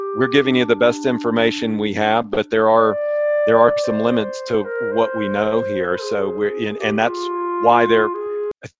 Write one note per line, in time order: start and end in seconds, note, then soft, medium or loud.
0.00 0.46 G4 soft
0.44 2.18 D4 soft
2.75 3.85 D5 medium
3.83 4.66 C5 medium
4.64 4.93 A#4 medium
4.91 6.02 C5 medium
6.01 6.79 G#4 medium
6.80 6.99 G4 medium
7.00 7.06 G4 soft
7.05 8.16 F4 medium
8.14 8.51 G#4 medium